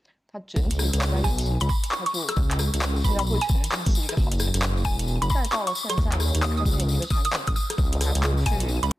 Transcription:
0.56 0.90 C#2 medium
0.56 kick loud
0.56 tambourine soft
0.70 closed hi-hat soft
0.70 tambourine soft
0.79 cross-stick medium
0.79 tambourine medium
0.93 1.22 C#2 medium
0.93 cross-stick soft
0.93 closed hi-hat medium
0.93 tambourine soft
1.02 clap loud
1.02 tambourine soft
1.16 tambourine soft
1.24 1.57 B1 medium
1.24 1.39 G#5 medium
1.24 kick medium
1.24 tambourine medium
1.38 closed hi-hat medium
1.38 tambourine soft
1.46 tambourine soft
1.60 1.68 C#2 medium
1.60 1.66 B5 medium
1.60 closed hi-hat soft
1.60 tambourine soft
1.69 1.78 B5 medium
1.69 kick loud
1.69 tambourine medium
1.84 closed hi-hat medium
1.84 tambourine soft
1.92 2.01 C#6 medium
1.92 clap loud
1.92 tambourine soft
2.06 2.11 C#6 medium
2.06 closed hi-hat soft
2.06 tambourine soft
2.14 tambourine medium
2.28 2.38 E6 medium
2.28 cross-stick medium
2.28 closed hi-hat medium
2.28 tambourine soft
2.36 2.70 C#2 medium
2.36 kick loud
2.36 tambourine soft
2.51 clap medium
2.51 closed hi-hat soft
2.51 tambourine soft
2.59 cross-stick medium
2.59 tambourine medium
2.74 3.02 C#2 medium
2.74 cross-stick soft
2.74 closed hi-hat medium
2.74 tambourine soft
2.81 clap loud
2.81 tambourine soft
2.96 tambourine soft
3.04 3.38 B1 medium
3.04 3.14 B5 medium
3.04 kick medium
3.04 tambourine medium
3.19 3.24 B5 medium
3.19 closed hi-hat medium
3.19 tambourine soft
3.27 tambourine medium
3.41 3.87 G#5 medium
3.41 closed hi-hat soft
3.41 tambourine soft
3.49 kick loud
3.49 tambourine medium
3.64 closed hi-hat medium
3.64 tambourine soft
3.72 clap loud
3.72 tambourine soft
3.86 3.93 G#1 medium
3.86 kick loud
3.86 closed hi-hat soft
3.86 tambourine soft
3.95 tambourine medium
4.09 cross-stick medium
4.09 closed hi-hat medium
4.09 tambourine soft
4.17 4.50 F#1 medium
4.17 kick loud
4.17 tambourine soft
4.32 closed hi-hat soft
4.32 tambourine soft
4.40 cross-stick medium
4.40 tambourine loud
4.54 4.83 F#1 medium
4.54 cross-stick soft
4.54 closed hi-hat medium
4.54 tambourine soft
4.62 clap loud
4.62 tambourine soft
4.77 tambourine soft
4.85 5.00 G#5 medium
4.85 kick medium
4.85 tambourine medium
4.99 closed hi-hat medium
4.99 tambourine soft
5.08 tambourine medium
5.22 5.29 F#1 medium
5.22 5.27 B5 medium
5.22 closed hi-hat soft
5.22 tambourine soft
5.30 5.39 B5 medium
5.30 kick loud
5.30 tambourine medium
5.45 closed hi-hat medium
5.45 tambourine soft
5.52 5.62 C#6 medium
5.52 clap loud
5.52 tambourine soft
5.67 5.72 C#6 medium
5.67 closed hi-hat soft
5.67 tambourine soft
5.75 tambourine medium
5.89 5.98 C#6 medium
5.89 cross-stick medium
5.89 closed hi-hat medium
5.89 tambourine soft
5.98 6.31 D#2 medium
5.98 kick loud
5.98 tambourine soft
6.12 clap medium
6.12 closed hi-hat soft
6.12 tambourine soft
6.20 cross-stick medium
6.20 tambourine medium
6.35 6.63 D#2 medium
6.35 cross-stick soft
6.35 closed hi-hat medium
6.35 tambourine soft
6.42 6.52 D#6 medium
6.42 clap loud
6.42 tambourine medium
6.57 6.63 D#6 medium
6.57 tambourine soft
6.65 6.99 C#2 loud
6.65 kick medium
6.65 tambourine medium
6.80 closed hi-hat medium
6.80 tambourine soft
6.88 tambourine medium
7.02 closed hi-hat soft
7.02 tambourine soft
7.10 7.20 D#6 medium
7.10 kick loud
7.10 tambourine medium
7.25 7.30 D#6 medium
7.25 closed hi-hat medium
7.25 tambourine soft
7.33 clap loud
7.33 tambourine soft
7.47 7.54 A1 medium
7.47 7.53 D#6 medium
7.47 kick loud
7.47 closed hi-hat soft
7.47 tambourine soft
7.56 7.65 D#6 medium
7.56 tambourine medium
7.70 cross-stick medium
7.70 closed hi-hat medium
7.70 tambourine soft
7.78 8.11 C#2 medium
7.78 kick loud
7.78 tambourine medium
7.92 closed hi-hat soft
7.92 tambourine soft
8.01 cross-stick medium
8.01 open hi-hat medium
8.01 tambourine medium
8.15 8.44 C#2 medium
8.15 cross-stick soft
8.15 closed hi-hat medium
8.15 tambourine soft
8.23 clap loud
8.23 tambourine medium
8.37 tambourine soft
8.46 8.61 G#5 medium
8.46 kick medium
8.46 open hi-hat loud
8.46 tambourine medium
8.60 closed hi-hat medium
8.60 tambourine soft
8.68 tambourine soft
8.83 8.90 C#2 medium
8.83 8.88 B5 medium
8.83 closed hi-hat soft
8.83 tambourine soft

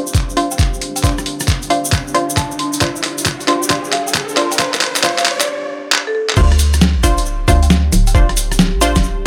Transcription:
0.00 5.48 D4 medium
0.00 5.48 G4 medium
0.00 5.48 C5 medium
0.00 5.48 F5 medium
0.00 riser medium
0.07 shaker medium
0.15 kick medium
0.15 clap soft
0.15 closed hi-hat medium
0.15 shaker medium
0.30 shaker soft
0.37 0.46 D4 medium
0.37 0.46 F4 medium
0.37 0.46 C5 loud
0.37 0.49 F5 medium
0.37 open hi-hat loud
0.51 0.59 G5 medium
0.51 shaker medium
0.59 kick medium
0.59 clap medium
0.59 closed hi-hat medium
0.59 shaker medium
0.74 shaker soft
0.81 open hi-hat loud
0.96 1.04 G5 medium
0.96 closed hi-hat medium
0.96 shaker medium
1.03 1.13 D4 medium
1.03 1.13 F4 medium
1.03 1.13 C5 medium
1.03 kick medium
1.03 clap medium
1.03 closed hi-hat medium
1.03 shaker medium
1.18 cross-stick medium
1.18 shaker soft
1.26 open hi-hat loud
1.40 cross-stick medium
1.40 open hi-hat medium
1.40 shaker medium
1.48 kick medium
1.48 clap medium
1.48 closed hi-hat medium
1.48 shaker medium
1.62 closed hi-hat soft
1.62 shaker soft
1.70 1.85 D4 medium
1.70 1.85 F4 medium
1.70 1.85 C5 loud
1.70 1.85 F5 medium
1.70 open hi-hat loud
1.85 shaker medium
1.92 kick medium
1.92 clap medium
1.92 closed hi-hat medium
2.08 shaker soft
2.14 2.24 D4 medium
2.14 2.24 F4 medium
2.14 2.24 C5 loud
2.14 2.29 F5 medium
2.14 open hi-hat loud
2.30 shaker medium
2.37 2.52 A5 medium
2.37 kick medium
2.37 clap medium
2.37 closed hi-hat medium
2.37 shaker medium
2.51 shaker soft
2.59 3.04 C6 medium
2.59 open hi-hat loud
2.73 closed hi-hat medium
2.73 shaker medium
2.81 2.91 D4 medium
2.81 2.91 F4 medium
2.81 2.91 C5 medium
2.81 kick medium
2.81 clap medium
2.81 closed hi-hat medium
2.81 shaker medium
2.96 shaker soft
3.03 clap medium
3.03 open hi-hat loud
3.18 closed hi-hat medium
3.18 shaker medium
3.25 kick medium
3.25 clap medium
3.25 closed hi-hat medium
3.25 shaker medium
3.40 closed hi-hat soft
3.40 shaker soft
3.48 3.63 D4 medium
3.48 3.63 F4 medium
3.48 3.63 C5 loud
3.48 clap medium
3.48 open hi-hat loud
3.63 shaker medium
3.70 3.80 D4 medium
3.70 3.80 F4 medium
3.70 3.80 C5 medium
3.70 kick loud
3.70 clap medium
3.70 closed hi-hat medium
3.70 shaker medium
3.84 shaker soft
3.92 4.04 F5 medium
3.92 clap medium
3.92 open hi-hat loud
4.07 4.15 G5 medium
4.07 shaker medium
4.15 kick medium
4.15 clap medium
4.15 closed hi-hat medium
4.15 shaker medium
4.29 shaker soft
4.37 4.52 D4 medium
4.37 4.52 F4 medium
4.37 4.52 C5 loud
4.37 clap medium
4.37 open hi-hat loud
4.52 4.59 G5 medium
4.52 closed hi-hat medium
4.52 shaker medium
4.59 4.69 D4 medium
4.59 4.69 F4 medium
4.59 4.69 C5 medium
4.59 kick medium
4.59 clap medium
4.59 closed hi-hat medium
4.59 shaker medium
4.74 clap medium
4.74 shaker soft
4.81 clap medium
4.81 open hi-hat loud
4.95 clap medium
4.95 open hi-hat medium
4.95 shaker medium
5.03 5.13 D4 medium
5.03 5.13 F4 medium
5.03 5.13 C5 medium
5.03 5.13 F5 medium
5.03 kick loud
5.03 clap loud
5.03 closed hi-hat medium
5.03 shaker medium
5.18 5.23 F5 medium
5.18 clap medium
5.18 closed hi-hat soft
5.18 shaker soft
5.26 clap loud
5.26 open hi-hat loud
5.40 5.48 D5 medium
5.40 clap medium
5.40 shaker medium
5.92 clap loud
6.07 6.12 A4 medium
6.15 6.24 A4 medium
6.29 clap medium
6.36 6.98 D2 loud
6.36 6.46 D4 medium
6.36 6.46 F4 medium
6.36 9.27 G4 medium
6.36 6.46 C5 medium
6.36 kick loud
6.36 crash loud
6.36 shaker soft
6.52 cross-stick medium
6.52 closed hi-hat soft
6.59 open hi-hat loud
6.59 shaker loud
6.73 cross-stick medium
6.73 closed hi-hat medium
6.73 shaker medium
6.81 snare loud
6.81 shaker soft
6.96 7.20 A1 loud
7.03 7.18 D4 medium
7.03 7.18 F4 medium
7.03 7.18 C5 loud
7.03 kick medium
7.03 open hi-hat loud
7.03 shaker medium
7.18 7.46 D1 medium
7.18 closed hi-hat medium
7.18 shaker soft
7.26 shaker soft
7.48 7.90 D2 loud
7.48 7.57 D4 loud
7.48 7.58 F4 medium
7.48 7.58 C5 loud
7.48 7.60 F5 medium
7.48 kick loud
7.48 open hi-hat loud
7.48 shaker loud
7.63 7.70 G5 medium
7.63 closed hi-hat medium
7.63 shaker medium
7.70 snare loud
7.70 shaker soft
7.92 8.75 D1 medium
7.92 open hi-hat loud
7.92 shaker medium
8.07 8.15 G5 medium
8.07 closed hi-hat medium
8.07 shaker soft
8.15 8.24 D4 medium
8.15 8.24 F4 medium
8.15 8.24 C5 medium
8.15 kick loud
8.15 shaker soft
8.29 cross-stick medium
8.29 closed hi-hat soft
8.37 open hi-hat loud
8.37 shaker loud
8.52 cross-stick medium
8.52 open hi-hat medium
8.52 shaker medium
8.59 snare loud
8.59 shaker soft
8.74 8.98 A1 medium
8.81 8.96 D4 medium
8.81 8.96 F4 medium
8.81 8.96 C5 loud
8.81 8.96 F5 medium
8.81 open hi-hat loud
8.81 shaker loud
8.96 9.24 D1 medium
8.96 kick medium
8.96 snare medium
8.96 closed hi-hat medium
8.96 shaker medium
9.03 shaker soft

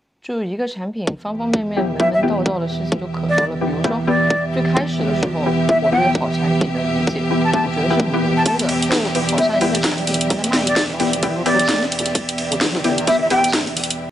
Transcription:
1.07 14.10 E3 medium
1.07 14.00 B3 medium
1.07 14.10 B3 medium
1.07 14.10 G4 medium
1.07 8.42 E5 medium
1.07 kick loud
1.34 14.00 G4 medium
1.43 14.00 E5 medium
1.54 kick medium
1.77 1.89 B3 medium
1.77 1.89 E4 medium
1.77 1.89 G4 medium
2.00 2.18 B3 medium
2.00 2.18 E4 medium
2.00 2.18 G4 medium
2.00 2.08 E5 medium
2.00 kick loud
2.13 2.19 E5 medium
2.23 2.35 B3 medium
2.23 2.35 E4 medium
2.23 2.35 G4 medium
2.46 kick loud
2.92 kick loud
3.29 3.44 D5 medium
3.38 kick loud
3.61 3.74 B3 medium
3.61 3.74 E4 medium
3.61 3.74 G4 medium
3.84 4.02 B3 medium
3.84 4.02 E4 medium
3.84 4.02 G4 loud
3.84 kick loud
4.07 4.20 B3 medium
4.07 4.20 E4 medium
4.07 4.20 G4 medium
4.07 4.44 D5 medium
4.30 kick medium
4.77 kick loud
5.23 kick loud
5.46 5.58 B3 medium
5.46 5.58 E4 medium
5.46 5.58 G4 medium
5.69 5.87 B3 medium
5.69 5.87 E4 medium
5.69 5.87 G4 medium
5.69 5.78 E5 medium
5.69 kick loud
5.82 5.89 E5 medium
5.92 6.04 B3 medium
5.92 6.04 E4 medium
5.92 6.04 G4 medium
5.92 6.10 G5 medium
6.15 kick loud
6.61 kick loud
7.07 kick loud
7.30 7.43 B3 medium
7.30 7.43 E4 medium
7.30 7.43 G4 medium
7.44 7.50 A5 medium
7.53 7.71 B3 medium
7.53 7.71 E4 medium
7.53 7.71 G4 loud
7.53 7.62 A5 medium
7.53 kick loud
7.90 7.99 B3 medium
7.90 7.99 E4 medium
7.90 7.99 G4 medium
8.00 kick loud
8.13 8.22 B3 loud
8.13 8.22 E4 medium
8.13 8.22 G4 loud
8.36 8.42 A5 medium
8.46 14.10 D5 medium
8.46 8.55 A5 medium
8.46 kick loud
8.46 closed hi-hat medium
8.46 ride medium
8.59 closed hi-hat medium
8.59 ride soft
8.69 ride medium
8.82 closed hi-hat soft
8.92 kick loud
8.92 snare loud
8.92 ride medium
9.05 snare medium
9.15 9.28 B3 medium
9.15 9.28 E4 medium
9.15 9.27 G4 medium
9.15 ride medium
9.29 closed hi-hat soft
9.38 9.56 B3 medium
9.38 9.56 E4 medium
9.38 9.56 G4 loud
9.38 9.47 E5 medium
9.38 kick loud
9.38 closed hi-hat medium
9.38 ride medium
9.52 9.58 E5 medium
9.61 9.74 B3 medium
9.61 9.74 E4 medium
9.61 9.74 G4 loud
9.61 ride medium
9.75 closed hi-hat soft
9.75 ride soft
9.84 kick medium
9.84 snare loud
9.84 closed hi-hat medium
9.84 ride medium
9.98 ride soft
10.07 closed hi-hat soft
10.07 open hi-hat medium
10.14 closed hi-hat medium
10.21 closed hi-hat soft
10.30 kick loud
10.30 closed hi-hat medium
10.30 ride medium
10.44 snare soft
10.44 closed hi-hat medium
10.53 snare medium
10.53 ride medium
10.67 10.83 D5 medium
10.67 closed hi-hat soft
10.76 kick loud
10.76 snare loud
10.76 ride medium
11.00 11.12 B3 medium
11.00 11.12 E4 medium
11.00 11.12 G4 medium
11.00 snare soft
11.00 ride medium
11.13 closed hi-hat soft
11.23 11.41 B3 medium
11.23 11.41 E4 medium
11.23 11.41 G4 loud
11.23 kick loud
11.23 closed hi-hat medium
11.23 ride medium
11.46 11.58 B3 medium
11.46 11.58 E4 medium
11.46 11.58 G4 loud
11.46 11.83 D5 medium
11.46 snare medium
11.46 ride medium
11.59 snare soft
11.59 closed hi-hat soft
11.69 kick loud
11.69 snare loud
11.69 closed hi-hat medium
11.69 ride medium
11.83 snare medium
11.92 closed hi-hat soft
11.92 ride medium
11.99 closed hi-hat medium
12.06 snare soft
12.06 closed hi-hat soft
12.15 kick loud
12.15 closed hi-hat medium
12.15 ride medium
12.29 closed hi-hat medium
12.29 ride soft
12.38 ride medium
12.52 closed hi-hat medium
12.61 kick loud
12.61 snare loud
12.61 ride medium
12.75 snare medium
12.84 12.97 B3 medium
12.84 12.97 E4 medium
12.84 12.97 G4 medium
12.84 snare soft
12.84 ride medium
12.98 closed hi-hat soft
13.07 13.25 B3 medium
13.07 13.25 E4 medium
13.07 13.25 G4 loud
13.07 13.16 E5 medium
13.07 kick loud
13.07 closed hi-hat medium
13.07 ride medium
13.21 13.27 E5 medium
13.30 13.43 B3 medium
13.30 13.43 E4 medium
13.30 13.43 G4 loud
13.30 13.48 G5 medium
13.30 ride medium
13.44 closed hi-hat medium
13.44 ride soft
13.53 kick medium
13.53 snare loud
13.53 closed hi-hat medium
13.53 ride medium
13.67 ride soft
13.77 closed hi-hat soft
13.77 open hi-hat medium
13.84 closed hi-hat medium
13.90 closed hi-hat soft

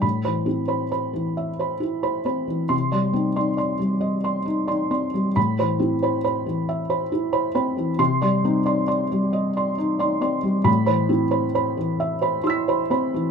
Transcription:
0.02 2.68 A2 soft
0.02 0.23 B5 medium
0.25 0.61 E3 soft
0.25 0.45 C5 soft
0.25 0.45 B5 soft
0.46 0.83 C4 soft
0.46 0.83 E4 soft
0.68 0.89 C5 soft
0.68 0.89 B5 soft
0.92 1.12 C5 soft
0.92 1.12 B5 soft
1.13 1.50 E3 soft
1.37 1.73 E5 soft
1.59 1.80 C5 soft
1.59 1.81 B5 soft
1.80 2.17 E4 soft
2.03 2.24 C5 soft
2.03 2.24 B5 soft
2.25 2.62 C4 soft
2.25 2.47 C5 soft
2.25 2.47 B5 soft
2.48 2.71 E3 soft
2.69 5.31 C3 medium
2.69 2.91 C6 medium
2.92 3.28 G3 soft
2.92 3.13 D5 soft
2.92 3.13 C6 soft
3.13 3.50 C4 soft
3.13 3.35 D#4 soft
3.36 3.72 D#4 soft
3.36 3.56 D5 soft
3.36 3.57 C6 soft
3.57 3.78 D5 soft
3.57 3.79 C6 soft
3.79 4.15 G3 soft
4.01 4.37 D#5 medium
4.24 4.44 D5 soft
4.24 4.45 C6 soft
4.45 4.66 D#4 soft
4.67 5.04 D#4 soft
4.67 4.88 D5 soft
4.67 4.89 C6 soft
4.90 5.27 C4 soft
4.90 5.11 D5 soft
4.90 5.11 C6 soft
5.14 5.37 G3 soft
5.36 7.95 A2 medium
5.36 5.58 B5 medium
5.59 5.94 E3 soft
5.59 5.79 C5 soft
5.59 5.79 B5 soft
5.79 6.15 C4 soft
5.79 6.15 E4 soft
6.03 6.22 C5 soft
6.03 6.23 B5 soft
6.24 6.44 C5 soft
6.24 6.44 B5 soft
6.46 6.81 E3 soft
6.69 7.03 E5 soft
6.90 7.09 C5 soft
6.90 7.09 B5 soft
7.12 7.46 E4 medium
7.33 7.53 C5 soft
7.33 7.53 B5 medium
7.55 7.90 C4 soft
7.55 7.75 C5 soft
7.55 7.75 B5 soft
7.77 8.00 E3 soft
7.99 10.63 C3 medium
7.99 8.21 C6 medium
8.22 8.58 G3 soft
8.22 8.42 D5 soft
8.22 8.42 C6 medium
8.44 8.80 C4 soft
8.44 8.64 D#4 medium
8.66 9.02 D#4 soft
8.66 8.86 D5 soft
8.66 8.86 C6 soft
8.88 9.08 D5 soft
8.88 9.09 C6 medium
9.11 9.47 G3 medium
9.33 9.69 D#5 medium
9.57 9.77 D5 soft
9.57 9.77 C6 medium
9.78 9.98 D#4 soft
9.99 10.36 D#4 medium
9.99 10.20 D5 medium
9.99 10.20 C6 medium
10.21 10.57 C4 soft
10.21 10.42 D5 soft
10.21 10.42 C6 soft
10.43 10.66 G3 medium
10.64 13.30 A2 medium
10.64 10.85 B5 medium
10.86 11.23 E3 medium
10.86 11.08 C5 medium
10.86 11.07 B5 medium
11.09 11.46 C4 soft
11.09 11.46 E4 medium
11.31 11.52 C5 soft
11.31 11.52 B5 medium
11.55 11.75 C5 medium
11.55 11.76 B5 medium
11.77 12.13 E3 soft
12.00 12.36 E5 medium
12.22 12.42 C5 soft
12.22 12.43 B5 soft
12.44 12.81 E4 medium
12.44 13.31 C6 soft
12.44 13.31 E6 soft
12.50 13.31 B6 soft
12.68 12.88 C5 medium
12.68 12.89 B5 medium
12.90 13.27 C4 soft
12.90 13.11 C5 soft
12.90 13.11 B5 soft
13.14 13.31 E3 soft

